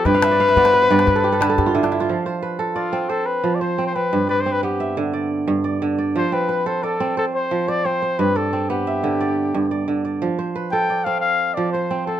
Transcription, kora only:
<<
  \new Staff \with { instrumentName = "Kora" } { \time 12/8 \key f \lydian \tempo 4. = 118 << { g'8 r1 r4. | r8 c''8 b'4 d''4 c''4. c''4 c'8~ | c'8 d''8 c'4 e''4 d''4. d''4 d''8~ | d''8 c'8 b'4 d''4 c''4. c''4 c''8~ |
c''8 d''8 c'4 e''4 d''4. d''4 d''8~ | d''8 c''8 b'4 d''4. r4 c''4 c''8 | } \\ { g''16 f''16 e''16 d''16 f''16 e''16 d''16 c''16 b'16 c''16 d''16 c''16 b'16 a'16 g'16 a'16 b'16 a'16 g'16 f'16 e'16 d'16 e'16 f'16~ | f'16 r1 r4. r16 | r1. | r1. |
r1. | r1. | } >> }
  \new Staff \with { instrumentName = "Kora" } { \clef bass \time 12/8 \key f \lydian g,4 r8 b4 g,4 r8 d4 d4 | f4 r8 a'4 c'4 r8 f4 c'4 | g,4 r8 b4 d4 r8 g,4 d4 | f4 r8 a'4 c'4 r8 f4 c'4 |
g,4 r8 b4 d4 r8 g,4 d4 | f4 r8 a'4 c'4 r8 f4 c'4 | }
>>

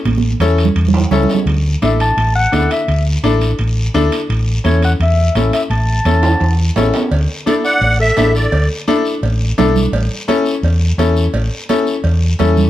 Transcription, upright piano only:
\new Staff \with { instrumentName = "Upright piano" } { \time 4/4 \key d \lydian \tempo 4 = 170 r4 <cis' e' a'>8 r4. <cis' e' a'>8 r8 | r4 <d' e' a'>8 r4. <d' e' a'>8 r8 | r4 <d' e' a'>8 r4. <d' e' a'>8 r8 | r4 <cis' e' a'>8 r4. <cis' e' a'>8 r8 |
r4 <cis' e' a'>8 r4. <cis' e' a'>8 r8 | r4 <d' e' a'>8 r4. <d' e' a'>8 r8 | r4 <d' e' a'>8 r4. <d' e' a'>8 r8 | r4 <cis' e' a'>8 r4. <cis' e' a'>8 r8 |
r4 <cis' e' a'>8 r4. <cis' e' a'>8 r8 | }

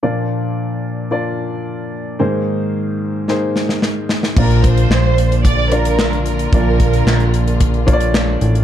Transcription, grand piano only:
<<
  \new Staff \with { instrumentName = "Grand piano" } { \time 4/4 \key bes \major \tempo 4 = 111 <bes d' f' d''>4. r8 <bes d' f' d''>4. r8 | <bes ees' aes' c''>4. r8 <bes ees' aes' c''>4. r8 | <bes d' f' d''>4. r4 <bes d' f' d''>4 r8 | <bes d' f' d''>4. r4 <bes d' f' des'' d''>4 r8 | }
  \new Staff \with { instrumentName = "Grand piano" } { \clef bass \time 4/4 \key bes \major <bes, f>1 | <aes, ees>1 | <bes, f>4. r2 r8 | <bes, f>4. r2 r8 | }
>>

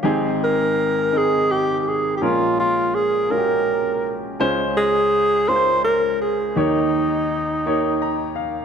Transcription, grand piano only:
<<
  \new Staff \with { instrumentName = "Grand piano" } { \time 6/8 \key aes \major \tempo 4. = 55 << { r2. | r2. | r2. | r2 bes''8 f''8 | } \\ { <c' ees' g' aes'>4 r8 <aes c' ees' bes'>4 r8 | <aes des' f' bes'>4 r8 <aes des' f' ges' g'>4 r8 | <aes des' f' c''>4 r8 <aes des' f' bes' c''>4 r8 | <bes ees' g' des''>4 r8 <bes ees' g' des''>4 r8 | } >> }
  \new Staff \with { instrumentName = "Grand piano" } { \clef bass \time 6/8 \key aes \major <aes,, aes,>2. | <bes,, bes,>2. | <des, des>2. | <ees, ees>2. | }
>>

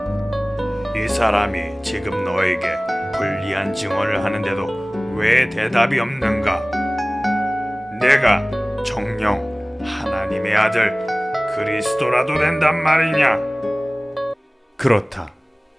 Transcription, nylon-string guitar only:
\new Staff \with { instrumentName = "Nylon-string guitar" } { \time 4/4 \key fis \minor \tempo 4 = 117 << { <fis b d'>4 <fis b d'>4 <b eis' gis'>8 <b eis' gis'>4 <b e' a'>8~ | <b e' a'>4 r8 <b e' a'>4. <b e' a'>4 | <g cis' fis'>4. <g cis' fis'>4. <g cis' fis'>8 r8 | <gis cis' fis'>8 r8 <gis cis' fis'>4 <gis cis' fis'>4 r8 <b fis' bes'>8~ |
<b fis' bes'>8 <b fis'>4. <b d' eis'>4 <b d' eis'>4 | <e' a' b'>8 r8 <e' a' b'>4. <e' a' b'>4. | <d' gis'>4 r8 <d' gis' cis''>4 <d' gis' cis''>4. | } \\ { gis,2 cis2 | fis2 cis2 | a,2 e2 | d2 a,2 |
gis2 cis2 | fis2 cis2 | e2 b,2 | } >> }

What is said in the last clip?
이 사람이 지금 너에게 불리한 증언을 하는데도 왜 대답이 없는가? 내가 정령 하나님의 아들 그리스도라도 된단 말이냐? 그렇다.